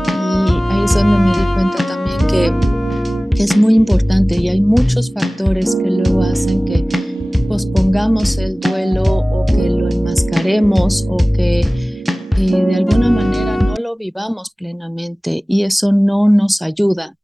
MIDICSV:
0, 0, Header, 1, 6, 480
1, 0, Start_track
1, 0, Tempo, 857143
1, 1472, Time_signature, 4, 2, 24, 8
1, 7710, End_track
2, 0, Start_track
2, 0, Title_t, "Tenor saxophone"
2, 0, Program_c, 0, 66
2, 0, Note_on_c, 0, 63, 80
2, 281, Note_on_c, 0, 65, 99
2, 289, Note_off_c, 0, 63, 0
2, 999, Note_on_c, 0, 61, 78
2, 1008, Note_off_c, 0, 65, 0
2, 1238, Note_on_c, 0, 63, 79
2, 1246, Note_off_c, 0, 61, 0
2, 1384, Note_on_c, 0, 65, 76
2, 1392, Note_off_c, 0, 63, 0
2, 1860, Note_off_c, 0, 65, 0
2, 7209, Note_on_c, 0, 65, 50
2, 7242, Note_on_c, 0, 66, 86
2, 7251, Note_off_c, 0, 65, 0
2, 7710, Note_off_c, 0, 66, 0
2, 7710, End_track
3, 0, Start_track
3, 0, Title_t, "Tine electric piano"
3, 0, Program_c, 1, 4
3, 0, Control_c, 1, 64, 127
3, 0, Note_on_c, 1, 54, 58
3, 0, Note_on_c, 1, 59, 56
3, 0, Note_on_c, 1, 61, 54
3, 0, Note_on_c, 1, 63, 57
3, 0, Note_on_c, 1, 70, 60
3, 0, Note_on_c, 1, 73, 53
3, 439, Note_off_c, 1, 54, 0
3, 443, Note_off_c, 1, 59, 0
3, 446, Note_off_c, 1, 61, 0
3, 450, Note_off_c, 1, 63, 0
3, 453, Note_off_c, 1, 70, 0
3, 1224, Note_on_c, 1, 54, 57
3, 1232, Note_on_c, 1, 59, 60
3, 1238, Note_on_c, 1, 61, 58
3, 1245, Note_on_c, 1, 63, 58
3, 1252, Note_on_c, 1, 70, 68
3, 1450, Note_off_c, 1, 54, 0
3, 1454, Note_off_c, 1, 59, 0
3, 1457, Note_off_c, 1, 61, 0
3, 1461, Note_off_c, 1, 63, 0
3, 1464, Note_off_c, 1, 70, 0
3, 1465, Note_on_c, 1, 56, 56
3, 1471, Note_on_c, 1, 58, 52
3, 1479, Note_on_c, 1, 61, 51
3, 1480, Control_c, 1, 64, 0
3, 1481, Note_off_c, 1, 73, 0
3, 1485, Note_on_c, 1, 65, 51
3, 1492, Note_on_c, 1, 68, 52
3, 1525, Note_off_c, 1, 68, 0
3, 1530, Note_on_c, 1, 70, 63
3, 1570, Control_c, 1, 64, 127
3, 2358, Note_off_c, 1, 56, 0
3, 2361, Note_off_c, 1, 58, 0
3, 2365, Note_off_c, 1, 61, 0
3, 2368, Note_off_c, 1, 65, 0
3, 2391, Note_off_c, 1, 70, 0
3, 3148, Note_on_c, 1, 56, 81
3, 3155, Note_on_c, 1, 58, 69
3, 3162, Note_on_c, 1, 61, 76
3, 3169, Note_on_c, 1, 65, 76
3, 3176, Note_on_c, 1, 70, 87
3, 3372, Note_off_c, 1, 56, 0
3, 3376, Note_off_c, 1, 58, 0
3, 3379, Note_off_c, 1, 61, 0
3, 3383, Note_off_c, 1, 65, 0
3, 3386, Note_off_c, 1, 70, 0
3, 3391, Note_on_c, 1, 54, 68
3, 3399, Note_on_c, 1, 59, 60
3, 3400, Control_c, 1, 64, 0
3, 3403, Note_on_c, 1, 61, 69
3, 3411, Note_on_c, 1, 63, 68
3, 3418, Note_on_c, 1, 70, 79
3, 3487, Control_c, 1, 64, 127
3, 4281, Note_off_c, 1, 54, 0
3, 4285, Note_off_c, 1, 59, 0
3, 4287, Note_off_c, 1, 61, 0
3, 4291, Note_off_c, 1, 63, 0
3, 4295, Note_off_c, 1, 70, 0
3, 4841, Note_on_c, 1, 78, 57
3, 5064, Note_off_c, 1, 78, 0
3, 5082, Note_on_c, 1, 75, 68
3, 5214, Note_off_c, 1, 75, 0
3, 5225, Note_on_c, 1, 73, 52
3, 5310, Note_on_c, 1, 56, 68
3, 5316, Note_on_c, 1, 58, 66
3, 5318, Control_c, 1, 64, 0
3, 5324, Note_on_c, 1, 61, 70
3, 5330, Note_on_c, 1, 65, 69
3, 5337, Note_on_c, 1, 68, 67
3, 5368, Note_off_c, 1, 68, 0
3, 5374, Note_on_c, 1, 70, 83
3, 5401, Control_c, 1, 64, 127
3, 5449, Note_off_c, 1, 73, 0
3, 6201, Note_off_c, 1, 56, 0
3, 6204, Note_off_c, 1, 58, 0
3, 6207, Note_off_c, 1, 61, 0
3, 6211, Note_off_c, 1, 65, 0
3, 6232, Note_off_c, 1, 70, 0
3, 6989, Note_on_c, 1, 56, 74
3, 6996, Note_on_c, 1, 58, 64
3, 7003, Note_on_c, 1, 61, 65
3, 7010, Note_on_c, 1, 65, 69
3, 7018, Note_on_c, 1, 73, 91
3, 7213, Note_off_c, 1, 56, 0
3, 7216, Note_off_c, 1, 58, 0
3, 7220, Note_off_c, 1, 61, 0
3, 7223, Note_off_c, 1, 65, 0
3, 7226, Note_on_c, 1, 54, 61
3, 7227, Note_off_c, 1, 73, 0
3, 7233, Note_on_c, 1, 58, 44
3, 7239, Control_c, 1, 64, 0
3, 7240, Note_on_c, 1, 61, 56
3, 7246, Note_on_c, 1, 63, 57
3, 7254, Note_on_c, 1, 70, 66
3, 7269, Note_on_c, 1, 59, 55
3, 7276, Note_off_c, 1, 58, 0
3, 7325, Control_c, 1, 64, 127
3, 7710, Note_off_c, 1, 54, 0
3, 7710, Note_off_c, 1, 59, 0
3, 7710, Note_off_c, 1, 61, 0
3, 7710, Note_off_c, 1, 63, 0
3, 7710, Note_off_c, 1, 70, 0
3, 7710, End_track
4, 0, Start_track
4, 0, Title_t, "Upright bass"
4, 0, Program_c, 2, 32
4, 279, Note_on_c, 2, 34, 78
4, 474, Note_off_c, 2, 34, 0
4, 516, Note_on_c, 2, 32, 85
4, 712, Note_off_c, 2, 32, 0
4, 767, Note_on_c, 2, 30, 69
4, 880, Note_off_c, 2, 30, 0
4, 1150, Note_on_c, 2, 32, 68
4, 1223, Note_off_c, 2, 32, 0
4, 1242, Note_on_c, 2, 32, 72
4, 1479, Note_off_c, 2, 32, 0
4, 1479, Note_on_c, 2, 34, 81
4, 1793, Note_off_c, 2, 34, 0
4, 2199, Note_on_c, 2, 32, 73
4, 2394, Note_off_c, 2, 32, 0
4, 2448, Note_on_c, 2, 32, 75
4, 2639, Note_off_c, 2, 32, 0
4, 2679, Note_on_c, 2, 35, 73
4, 2795, Note_off_c, 2, 35, 0
4, 3402, Note_on_c, 2, 32, 83
4, 3715, Note_off_c, 2, 32, 0
4, 4121, Note_on_c, 2, 34, 73
4, 4315, Note_off_c, 2, 34, 0
4, 4358, Note_on_c, 2, 32, 73
4, 4554, Note_off_c, 2, 32, 0
4, 4608, Note_on_c, 2, 30, 73
4, 4721, Note_off_c, 2, 30, 0
4, 4995, Note_on_c, 2, 32, 64
4, 5066, Note_off_c, 2, 32, 0
4, 5083, Note_on_c, 2, 32, 77
4, 5319, Note_off_c, 2, 32, 0
4, 5319, Note_on_c, 2, 34, 92
4, 5633, Note_off_c, 2, 34, 0
4, 6039, Note_on_c, 2, 32, 70
4, 6234, Note_off_c, 2, 32, 0
4, 6277, Note_on_c, 2, 32, 83
4, 6473, Note_off_c, 2, 32, 0
4, 6520, Note_on_c, 2, 35, 67
4, 6636, Note_off_c, 2, 35, 0
4, 7239, Note_on_c, 2, 32, 91
4, 7553, Note_off_c, 2, 32, 0
4, 7710, End_track
5, 0, Start_track
5, 0, Title_t, "Muted upright bass strokes"
5, 189, Note_on_c, 9, 29, 42
5, 245, Note_off_c, 9, 29, 0
5, 1866, Note_on_c, 9, 29, 38
5, 1922, Note_off_c, 9, 29, 0
5, 2113, Note_on_c, 9, 29, 41
5, 2169, Note_off_c, 9, 29, 0
5, 3787, Note_on_c, 9, 29, 39
5, 3843, Note_off_c, 9, 29, 0
5, 4032, Note_on_c, 9, 29, 40
5, 4088, Note_off_c, 9, 29, 0
5, 5705, Note_on_c, 9, 29, 36
5, 5761, Note_off_c, 9, 29, 0
5, 5954, Note_on_c, 9, 29, 39
5, 6010, Note_off_c, 9, 29, 0
5, 7625, Note_on_c, 9, 29, 41
5, 7681, Note_off_c, 9, 29, 0
5, 7710, End_track
6, 0, Start_track
6, 0, Title_t, "Drums"
6, 26, Note_on_c, 9, 42, 65
6, 44, Note_on_c, 9, 38, 92
6, 48, Note_on_c, 9, 26, 70
6, 82, Note_off_c, 9, 42, 0
6, 100, Note_off_c, 9, 38, 0
6, 104, Note_off_c, 9, 26, 0
6, 263, Note_on_c, 9, 42, 49
6, 272, Note_on_c, 9, 36, 81
6, 319, Note_off_c, 9, 42, 0
6, 328, Note_off_c, 9, 36, 0
6, 505, Note_on_c, 9, 42, 67
6, 509, Note_on_c, 9, 36, 75
6, 561, Note_off_c, 9, 42, 0
6, 565, Note_off_c, 9, 36, 0
6, 749, Note_on_c, 9, 42, 60
6, 766, Note_on_c, 9, 38, 30
6, 805, Note_off_c, 9, 42, 0
6, 822, Note_off_c, 9, 38, 0
6, 991, Note_on_c, 9, 42, 60
6, 1005, Note_on_c, 9, 38, 76
6, 1010, Note_on_c, 9, 26, 67
6, 1047, Note_off_c, 9, 42, 0
6, 1061, Note_off_c, 9, 38, 0
6, 1066, Note_off_c, 9, 26, 0
6, 1227, Note_on_c, 9, 42, 48
6, 1235, Note_on_c, 9, 36, 83
6, 1283, Note_off_c, 9, 42, 0
6, 1291, Note_off_c, 9, 36, 0
6, 1467, Note_on_c, 9, 42, 65
6, 1472, Note_on_c, 9, 36, 100
6, 1523, Note_off_c, 9, 42, 0
6, 1528, Note_off_c, 9, 36, 0
6, 1626, Note_on_c, 9, 38, 25
6, 1682, Note_off_c, 9, 38, 0
6, 1708, Note_on_c, 9, 42, 53
6, 1764, Note_off_c, 9, 42, 0
6, 1859, Note_on_c, 9, 36, 78
6, 1915, Note_off_c, 9, 36, 0
6, 1945, Note_on_c, 9, 42, 63
6, 1963, Note_on_c, 9, 38, 86
6, 1967, Note_on_c, 9, 26, 69
6, 2001, Note_off_c, 9, 42, 0
6, 2019, Note_off_c, 9, 38, 0
6, 2023, Note_off_c, 9, 26, 0
6, 2182, Note_on_c, 9, 42, 51
6, 2192, Note_on_c, 9, 36, 83
6, 2238, Note_off_c, 9, 42, 0
6, 2248, Note_off_c, 9, 36, 0
6, 2424, Note_on_c, 9, 42, 70
6, 2480, Note_off_c, 9, 42, 0
6, 2670, Note_on_c, 9, 42, 58
6, 2673, Note_on_c, 9, 36, 87
6, 2686, Note_on_c, 9, 38, 28
6, 2726, Note_off_c, 9, 42, 0
6, 2729, Note_off_c, 9, 36, 0
6, 2742, Note_off_c, 9, 38, 0
6, 2910, Note_on_c, 9, 42, 63
6, 2924, Note_on_c, 9, 38, 93
6, 2929, Note_on_c, 9, 26, 72
6, 2966, Note_off_c, 9, 42, 0
6, 2980, Note_off_c, 9, 38, 0
6, 2985, Note_off_c, 9, 26, 0
6, 3058, Note_on_c, 9, 36, 81
6, 3114, Note_off_c, 9, 36, 0
6, 3145, Note_on_c, 9, 42, 47
6, 3201, Note_off_c, 9, 42, 0
6, 3388, Note_on_c, 9, 42, 68
6, 3394, Note_on_c, 9, 36, 91
6, 3444, Note_off_c, 9, 42, 0
6, 3450, Note_off_c, 9, 36, 0
6, 3547, Note_on_c, 9, 38, 28
6, 3603, Note_off_c, 9, 38, 0
6, 3630, Note_on_c, 9, 42, 55
6, 3686, Note_off_c, 9, 42, 0
6, 3780, Note_on_c, 9, 36, 78
6, 3836, Note_off_c, 9, 36, 0
6, 3867, Note_on_c, 9, 42, 68
6, 3885, Note_on_c, 9, 38, 85
6, 3889, Note_on_c, 9, 26, 72
6, 3923, Note_off_c, 9, 42, 0
6, 3941, Note_off_c, 9, 38, 0
6, 3945, Note_off_c, 9, 26, 0
6, 4105, Note_on_c, 9, 42, 54
6, 4114, Note_on_c, 9, 36, 83
6, 4161, Note_off_c, 9, 42, 0
6, 4170, Note_off_c, 9, 36, 0
6, 4348, Note_on_c, 9, 42, 74
6, 4351, Note_on_c, 9, 36, 78
6, 4404, Note_off_c, 9, 42, 0
6, 4407, Note_off_c, 9, 36, 0
6, 4591, Note_on_c, 9, 42, 56
6, 4608, Note_on_c, 9, 38, 31
6, 4647, Note_off_c, 9, 42, 0
6, 4664, Note_off_c, 9, 38, 0
6, 4831, Note_on_c, 9, 42, 68
6, 4845, Note_on_c, 9, 38, 93
6, 4849, Note_on_c, 9, 26, 70
6, 4887, Note_off_c, 9, 42, 0
6, 4901, Note_off_c, 9, 38, 0
6, 4905, Note_off_c, 9, 26, 0
6, 5066, Note_on_c, 9, 42, 55
6, 5076, Note_on_c, 9, 36, 82
6, 5122, Note_off_c, 9, 42, 0
6, 5132, Note_off_c, 9, 36, 0
6, 5306, Note_on_c, 9, 42, 66
6, 5313, Note_on_c, 9, 36, 100
6, 5362, Note_off_c, 9, 42, 0
6, 5369, Note_off_c, 9, 36, 0
6, 5549, Note_on_c, 9, 42, 53
6, 5605, Note_off_c, 9, 42, 0
6, 5699, Note_on_c, 9, 36, 73
6, 5755, Note_off_c, 9, 36, 0
6, 5785, Note_on_c, 9, 42, 67
6, 5803, Note_on_c, 9, 38, 83
6, 5808, Note_on_c, 9, 26, 70
6, 5841, Note_off_c, 9, 42, 0
6, 5859, Note_off_c, 9, 38, 0
6, 5864, Note_off_c, 9, 26, 0
6, 6023, Note_on_c, 9, 42, 53
6, 6033, Note_on_c, 9, 36, 88
6, 6079, Note_off_c, 9, 42, 0
6, 6089, Note_off_c, 9, 36, 0
6, 6266, Note_on_c, 9, 42, 70
6, 6270, Note_on_c, 9, 36, 82
6, 6322, Note_off_c, 9, 42, 0
6, 6326, Note_off_c, 9, 36, 0
6, 6509, Note_on_c, 9, 42, 56
6, 6513, Note_on_c, 9, 36, 84
6, 6526, Note_on_c, 9, 38, 30
6, 6565, Note_off_c, 9, 42, 0
6, 6569, Note_off_c, 9, 36, 0
6, 6582, Note_off_c, 9, 38, 0
6, 6751, Note_on_c, 9, 42, 63
6, 6765, Note_on_c, 9, 38, 90
6, 6770, Note_on_c, 9, 26, 71
6, 6807, Note_off_c, 9, 42, 0
6, 6821, Note_off_c, 9, 38, 0
6, 6826, Note_off_c, 9, 26, 0
6, 6898, Note_on_c, 9, 36, 89
6, 6910, Note_on_c, 9, 38, 28
6, 6954, Note_off_c, 9, 36, 0
6, 6966, Note_off_c, 9, 38, 0
6, 6987, Note_on_c, 9, 42, 52
6, 7043, Note_off_c, 9, 42, 0
6, 7228, Note_on_c, 9, 42, 64
6, 7233, Note_on_c, 9, 36, 95
6, 7284, Note_off_c, 9, 42, 0
6, 7289, Note_off_c, 9, 36, 0
6, 7386, Note_on_c, 9, 38, 29
6, 7442, Note_off_c, 9, 38, 0
6, 7470, Note_on_c, 9, 42, 57
6, 7526, Note_off_c, 9, 42, 0
6, 7619, Note_on_c, 9, 36, 86
6, 7675, Note_off_c, 9, 36, 0
6, 7710, End_track
0, 0, End_of_file